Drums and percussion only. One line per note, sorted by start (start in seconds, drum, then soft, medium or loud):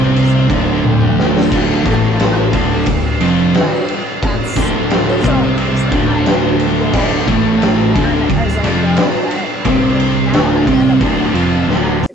0.00 snare soft
0.16 ride loud
0.50 kick loud
0.50 ride medium
0.84 high tom medium
1.02 mid tom medium
1.20 snare loud
1.37 snare loud
1.52 kick loud
1.52 crash loud
1.86 kick loud
1.86 ride medium
2.20 snare loud
2.20 ride loud
2.53 kick loud
2.53 ride medium
2.86 kick loud
2.86 ride loud
3.21 ride medium
3.54 snare loud
3.54 ride loud
3.89 ride medium
4.23 kick loud
4.23 ride loud
4.56 kick loud
4.56 ride medium
4.90 snare loud
4.90 ride loud
5.24 kick loud
5.24 ride medium
5.58 ride loud
5.92 kick loud
5.92 ride medium
6.26 snare loud
6.26 ride loud
6.60 ride medium
6.93 kick loud
6.93 crash loud
7.28 kick loud
7.28 ride medium
7.62 snare loud
7.62 ride loud
7.96 kick loud
7.96 ride medium
8.30 kick loud
8.30 ride loud
8.64 ride medium
8.97 snare loud
8.97 ride loud
9.31 ride medium
9.65 kick loud
9.65 ride loud
10.00 ride medium
10.33 snare loud
10.33 ride loud
10.67 kick loud
10.67 ride medium
10.86 snare soft
11.01 kick loud
11.01 ride loud
11.35 ride medium
11.70 snare medium
12.03 mid tom loud